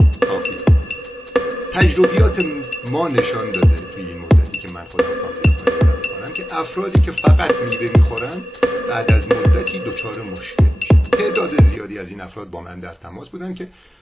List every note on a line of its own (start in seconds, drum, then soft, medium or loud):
0.13 shaker medium
0.22 cross-stick loud
0.45 claves medium
0.58 shaker medium
0.67 kick loud
0.90 claves soft
1.04 shaker medium
1.27 shaker soft
1.36 cross-stick loud
1.50 shaker medium
1.81 kick medium
1.81 claves medium
1.95 shaker medium
2.04 cross-stick loud
2.17 kick loud
2.40 claves medium
2.40 shaker medium
2.63 shaker soft
2.72 claves soft
2.86 shaker medium
3.09 shaker soft
3.18 cross-stick loud
3.31 shaker medium
3.54 claves medium
3.54 shaker soft
3.63 kick loud
3.77 shaker medium
4.31 kick loud
4.45 shaker soft
4.54 claves soft
4.67 shaker medium
4.90 shaker soft
4.99 cross-stick loud
5.13 shaker medium
5.35 shaker soft
5.44 kick medium
5.44 claves medium
5.58 shaker medium
5.67 cross-stick loud
5.81 kick loud
6.04 claves medium
6.04 shaker medium
6.26 shaker soft
6.35 claves soft
6.49 shaker medium
6.72 shaker soft
6.95 kick medium
6.95 shaker medium
7.18 claves medium
7.18 shaker soft
7.27 kick loud
7.40 shaker medium
7.50 cross-stick loud
7.72 claves medium
7.86 shaker medium
7.95 kick loud
8.08 shaker soft
8.17 claves soft
8.31 shaker medium
8.54 shaker soft
8.63 cross-stick loud
8.76 shaker medium
8.99 shaker soft
9.08 kick medium
9.08 claves medium
9.22 shaker medium
9.31 cross-stick loud
9.45 kick loud
9.67 claves medium
9.67 shaker medium
9.90 shaker soft
9.99 claves soft
10.13 shaker medium
10.36 shaker soft
10.59 kick medium
10.59 shaker medium
10.82 claves soft
10.82 shaker soft
10.90 kick loud
11.04 shaker medium
11.13 cross-stick loud
11.35 claves medium
11.49 shaker medium
11.58 kick loud
11.72 shaker soft